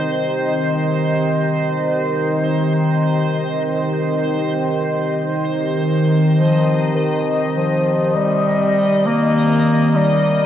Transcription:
Already playing: D#3 C4 G4 C5 D#5
6.34 F3 D#5
6.96 D#3
7.57 F3
8.16 G3
9.07 A#3
9.96 G3

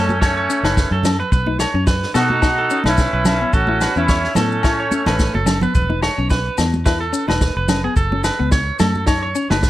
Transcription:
Already playing: F#2 A3 C#4 A4
0.09 high conga, maracas
0.21 C#5, muted clean electric guitar stroke, kick, snare, low agogo, maracas
0.37 C#5
0.50 C#4, maracas
0.63 F#1 D#4 B4, snare, low agogo
0.77 kick, snare, maracas
0.91 F#2 A4
1.03 C#4, snare, low conga, low agogo, maracas
1.20 B4, muted clean electric guitar stroke
1.32 B1 B4, kick, maracas
1.46 D#4, high conga
1.59 C#5, snare, low agogo, maracas
1.74 F#2 C#4
1.87 B4, kick, snare, maracas
2.03 snare
2.14 B2 B3 D#4 F#4 A4, snare, low agogo, maracas
2.30 high conga
2.42 D#4, muted clean electric guitar stroke, kick, snare, low agogo, maracas
2.58 A4
2.70 C#4, maracas
2.84 B1 C#4 D#4 E4 B4, snare, high conga, low agogo
2.98 kick, snare, maracas
3.13 B1 B4
3.25 C#4 E4, snare, low conga, low agogo, maracas
3.41 B3
3.53 A1 C#4 F#4 A4, kick, maracas
3.67 E4, high conga
3.81 B4, snare, low agogo, maracas
3.96 E2 C#4 E4, maracas
4.09 C#5, kick, snare, maracas
4.24 snare
4.35 A2 A3 B3 C#4 A4, snare, low conga, low agogo, maracas
4.52 maracas
4.63 E4 C#5, kick, snare, low agogo, maracas
4.80 C#5
4.91 C#4, high conga, maracas
5.06 A1 A4 B4, snare, high conga, low conga, low agogo, maracas
5.19 kick, snare, high conga, maracas
5.34 F#1 A4, high conga
5.46 C#4, snare, low conga, low agogo, maracas
5.61 B3 B4, low conga, maracas
5.75 E1 B4, kick, maracas
5.90 D#4, high conga
6.02 C#5, snare, low agogo
6.18 B1 C#4
6.30 B4, kick, snare, maracas
6.58 E2 B3, snare, low agogo, maracas
6.73 high conga, maracas
6.86 E4 B4, kick, snare, low agogo, maracas
7.00 A4
7.13 C#4, maracas
7.28 E1 D#4 B4, snare, high conga, low agogo
7.41 kick, snare, maracas
7.56 F1 B4
7.68 C#4, snare, low conga, low agogo, maracas
7.84 B3 G#4
7.96 F#1 A4, kick, maracas
8.12 C#4, high conga
8.24 B4, snare, low agogo, maracas
8.39 C#2 B3
8.51 C#5, kick, snare, maracas
8.79 F#2 A3 A4, snare, low conga, low agogo, maracas
8.95 high conga, maracas
9.06 D#4 C#5, kick, snare, low agogo, maracas
9.23 C#5
9.35 C#4, maracas
9.50 F#1 D#4 B4, snare, high conga, low agogo
9.63 kick, snare, maracas

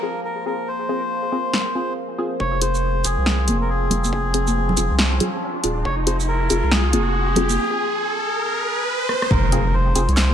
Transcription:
Already playing: F3 A#3 A#4 C5
0.03 C4 F4 G#4
0.25 A#4
0.46 C4 F4 G#4 A#4
0.68 C5
0.89 C4 F4 G#4
1.32 C4 F4 G#4
1.54 snare
1.75 C4 F4 G#4
2.18 C4 F4 G#4
2.40 F1 F3 C4 G#4 C#5, kick, riser
2.61 C4 F4 G#4 C5, closed hi-hat
2.75 shaker
3.04 F1 C4 F4 G#4, closed hi-hat, shaker
3.18 C2
3.26 snare
3.48 F1 C4 F4 G#4, closed hi-hat, high conga
3.61 A#4
3.70 G#4
3.90 F1 C4 F4 G#4, closed hi-hat, high conga, low conga
4.04 high conga, shaker
4.13 G#4, kick
4.34 C4 F4 G#4, closed hi-hat
4.47 high conga, shaker
4.69 low conga
4.77 F1 C4 F4 G#4, closed hi-hat, shaker
4.91 C2
4.99 snare
5.20 C4 F4 G#4, closed hi-hat, low conga
5.64 D#1 C4 F4 G#4, kick, closed hi-hat
5.85 F1 C#5, kick
6.07 C4 F4 G#4 C5, closed hi-hat
6.20 shaker
6.28 A#4
6.50 F1 C4 F4 G#4, closed hi-hat, shaker
6.63 C2
6.71 G#4, snare
6.93 F1 C4 F4 G#4, closed hi-hat, high conga
7.36 F1 C4 F4 G#4, closed hi-hat, high conga, low conga
7.49 high conga, shaker
9.09 cross-stick
9.22 cross-stick
9.31 F1 C3 F3 F4 A#4, kick, impact
9.52 C4 F4 G#4, closed hi-hat
9.74 C5
9.95 F1 C4 F4 G#4, closed hi-hat, shaker
10.08 C2 C#5, closed hi-hat
10.17 C5, snare, clap

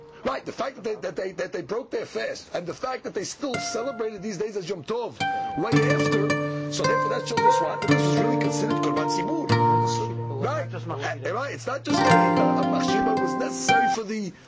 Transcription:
Already playing: D3 D4 F4 A#4 D5
3.54 F5
5.20 G5
5.72 D3
5.76 D5
5.82 D5
5.90 D5
5.99 D5
6.06 D5
6.12 D5
6.30 D5
6.84 C5
7.16 A#4
7.37 C5
7.82 F5
7.88 D3 D5
8.17 A#3
8.44 D4
8.70 F4
8.97 A#4
9.49 A#2 A#4
11.90 D4 F4
11.97 G4 A#4
12.05 C5 D5
12.09 F3 F5
12.36 C4
12.63 F4
12.88 G4
13.17 C5
13.69 G5

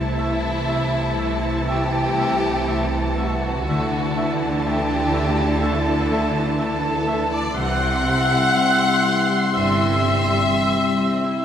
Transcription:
Already playing: C2 C3 E3 A3 E4 E5 A5
0.17 A3 E5
0.67 A3 C4 E5
1.18 A3 E5
1.68 C3 A3 G4 E5 G5
2.18 A3 C4 E5
2.68 A3 E5
3.18 A3 C4 F#4 E5 F#5
3.67 D2 D3 E3 A3 E4 E5 A5
4.17 A3 E5
4.66 A3 D4 G4 E5 G5
5.13 A3 E5
5.62 A3 D4 A4 E5 A5
6.11 A3 E5
6.59 A3 D4 A4 E5 A5
7.07 A3 E5
7.32 D5 D6
7.56 C2 C3 E3 G3 C4 E4 E5 F#5 C6 F#6
7.81 G3
8.06 C4
8.31 E4
8.55 G3 C4
8.81 G3
9.05 E3 C4
9.29 G3
9.53 G1 G2 G3 C4 E5 E6
9.79 E4
10.03 C4
10.28 G3
10.52 E3 G3
10.77 G3
11.01 C4
11.26 E4

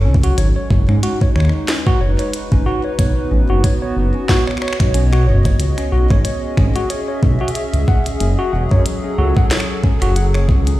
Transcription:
Already playing: F#3 C#4 A4
0.05 C#2 C#4
0.14 kick
0.24 F#4, closed hi-hat
0.38 G#1 G#3 C#5, closed hi-hat
0.56 C#5
0.70 F#1 D#4, kick
0.89 G#2 C#4, finger snap
1.03 F#4, closed hi-hat
1.21 C#5, kick
1.36 D#2 C#5, finger snap
1.40 finger snap
1.45 finger snap
1.49 finger snap
1.57 B4
1.68 C#4, snare, closed hi-hat
1.87 F#4, kick
2.01 F#1 C#5
2.19 C#5, closed hi-hat
2.34 closed hi-hat
2.52 G#1 C#4, kick
2.66 F#4
2.84 C#5
2.99 B1 B3 C#5, kick, closed hi-hat
3.14 F#4
3.31 A1 C#4
3.50 F#1 F#4
3.64 C#5, kick, closed hi-hat
3.82 C#5
3.97 F#1
4.12 C#4 C#5
4.18 D#5
4.29 F#4, kick, snare
4.47 C#5, finger snap
4.51 finger snap
4.57 finger snap
4.62 C#5, finger snap
4.68 finger snap
4.73 finger snap
4.80 B1, finger snap, kick, closed hi-hat
4.94 C#4, closed hi-hat
5.13 F#4, finger snap
5.27 F#1 C#5
5.45 C#5, kick, closed hi-hat
5.60 C#2 C#4, closed hi-hat
5.78 C#4, finger snap, closed hi-hat
5.92 B1 F#4
6.08 G#1 G#4 C#5, finger snap, kick
6.25 C#5, closed hi-hat
6.57 G#1 C#4, finger snap, kick
6.76 F#4 E5, closed hi-hat
6.90 C#5, closed hi-hat
7.08 C#5
7.23 B1, kick
7.41 F#4
7.48 closed hi-hat
7.55 G#4, closed hi-hat
7.74 C#2, closed hi-hat
7.88 F#5, kick
8.06 closed hi-hat
8.20 F#1 F#3 C#4, closed hi-hat
8.39 F#4
8.53 E1 F#5
8.71 F#2 A4 C#5, kick
8.86 closed hi-hat
9.04 C#4
9.18 C#2 F#4
9.37 F#5, kick
9.51 C#5, snare, closed hi-hat
9.60 finger snap
9.84 C#4, kick
10.02 F#1 F#4, finger snap, closed hi-hat
10.16 F#5, closed hi-hat
10.34 C#5, finger snap
10.49 C#2, kick
10.67 C#4, closed hi-hat

